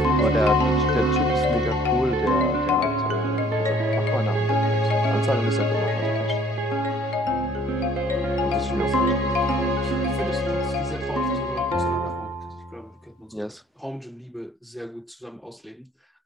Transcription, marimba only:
0.19 0.37 D5 medium
0.47 0.65 F#5 medium
0.60 0.78 A5 medium
0.89 1.06 A4 medium
1.16 1.34 F#5 medium
1.44 1.62 D5 medium
1.72 1.90 A5 medium
1.85 2.03 F#5 medium
2.41 2.59 D5 medium
2.69 2.87 F#5 medium
2.82 3.01 E5 medium
3.10 3.28 G#4 medium
3.38 3.56 D#5 medium
3.66 3.84 C#5 medium
3.93 4.11 E5 medium
4.07 4.25 D#5 medium
4.63 4.81 C#5 medium
4.90 5.09 D#5 medium
5.04 5.23 E5 medium
5.32 5.50 G#4 medium
5.60 5.78 D#5 medium
5.88 6.06 C#5 medium
6.16 6.34 E5 medium
6.30 6.48 D#5 medium
6.85 7.03 C#5 medium
7.13 7.31 D#5 medium
7.27 7.45 G#5 medium
7.55 7.73 G#4 soft
7.82 8.00 F5 medium
8.10 8.28 C#5 medium
8.38 8.56 G#5 medium
8.52 8.70 F5 medium
9.07 9.26 C#5 medium
9.35 9.53 F5 medium
9.49 9.67 G#5 medium
9.77 9.95 G#4 soft
10.04 10.23 F5 soft
10.33 10.51 C#5 medium
10.61 10.78 G#5 soft
10.74 10.92 F5 medium
11.30 11.48 C#5 soft
11.57 11.75 F5 soft
11.72 11.97 C5 medium

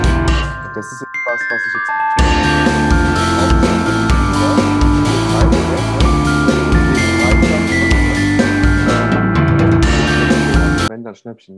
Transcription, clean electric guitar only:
0.04 0.26 E3 medium
0.04 0.26 G3 medium
0.04 0.26 B3 loud
0.04 0.27 E4 loud
2.17 2.65 D3 medium
2.17 2.45 A3 loud
2.17 2.43 C4 loud
2.17 2.41 F4 loud
2.43 2.66 A3 medium
2.43 2.67 C4 medium
2.43 2.68 F4 medium
2.66 3.13 D3 medium
2.66 2.92 A3 loud
2.66 2.90 C4 medium
2.66 2.88 F4 loud
2.90 3.14 A3 medium
2.90 3.13 C4 medium
2.90 3.12 F4 medium
3.14 3.60 F3 medium
3.14 3.61 A3 medium
3.14 3.63 C4 medium
3.14 3.63 E4 medium
3.62 4.08 F3 medium
3.62 3.87 A3 medium
3.62 3.86 C4 medium
3.62 3.84 E4 medium
3.85 4.09 A3 medium
3.85 4.09 C4 medium
3.85 4.08 E4 medium
4.09 4.55 G2 medium
4.09 4.56 D3 medium
4.09 4.34 G3 medium
4.09 4.33 B3 loud
4.09 4.31 D4 loud
4.32 4.57 G3 medium
4.32 4.58 B3 medium
4.32 4.58 D4 medium
4.57 5.03 G2 loud
4.57 5.04 D3 medium
4.57 4.83 G3 loud
4.57 4.81 B3 loud
4.57 4.80 D4 loud
4.81 5.04 G3 medium
4.81 5.04 B3 medium
4.81 5.04 D4 medium
5.03 5.76 A2 medium
5.03 5.51 E3 medium
5.03 5.52 G3 loud
5.03 5.53 C#4 medium
5.03 5.55 E4 loud
5.53 5.99 E3 medium
5.53 5.78 G3 medium
5.53 5.76 C#4 medium
5.53 5.74 E4 loud
5.76 6.00 G3 medium
5.76 6.00 C#4 medium
5.76 5.99 E4 medium
6.00 6.47 D3 loud
6.00 6.26 A3 loud
6.00 6.25 C4 medium
6.00 6.23 F4 loud
6.24 6.49 A3 medium
6.24 6.50 C4 medium
6.24 6.50 F4 medium
6.48 6.95 D3 medium
6.48 6.76 A3 loud
6.48 6.74 C4 loud
6.48 6.72 F4 loud
6.73 6.96 A3 medium
6.73 6.96 C4 medium
6.73 6.95 F4 medium
6.96 7.43 F3 medium
6.96 7.44 A3 loud
6.96 7.46 C4 medium
6.96 7.47 E4 medium
7.44 7.90 F3 medium
7.44 7.70 A3 medium
7.44 7.67 C4 medium
7.44 7.66 E4 medium
7.67 7.92 A3 medium
7.67 7.91 C4 medium
7.67 7.90 E4 medium
7.91 8.38 G2 medium
7.91 8.39 D3 medium
7.91 8.17 G3 loud
7.91 8.15 B3 loud
7.91 8.13 D4 loud
8.14 8.39 G3 medium
8.14 8.41 B3 medium
8.14 8.41 D4 medium
8.39 8.85 G2 medium
8.39 8.86 D3 loud
8.39 8.65 G3 loud
8.39 8.63 B3 loud
8.39 8.61 D4 loud
8.63 8.87 G3 medium
8.63 8.86 B3 medium
8.63 8.85 D4 medium
8.87 9.58 A2 medium
8.87 9.33 E3 medium
8.87 9.34 G3 medium
8.87 9.35 C#4 medium
8.87 9.36 E4 loud
9.34 9.80 E3 medium
9.34 9.60 G3 medium
9.34 9.59 C#4 medium
9.34 9.57 E4 medium
9.58 9.82 G3 medium
9.58 9.81 C#4 medium
9.58 9.81 E4 medium
9.82 10.28 D3 medium
9.82 10.07 A3 loud
9.82 10.06 C4 loud
9.82 10.04 F4 loud
10.05 10.29 A3 medium
10.05 10.30 C4 medium
10.05 10.31 F4 medium
10.29 10.76 D3 loud
10.29 10.55 A3 loud
10.29 10.54 C4 loud
10.29 10.52 F4 loud
10.53 10.77 A3 medium
10.53 10.77 C4 medium
10.53 10.76 F4 medium
10.78 10.88 F3 medium
10.78 10.88 A3 medium
10.78 10.88 C4 loud
10.78 10.88 E4 medium

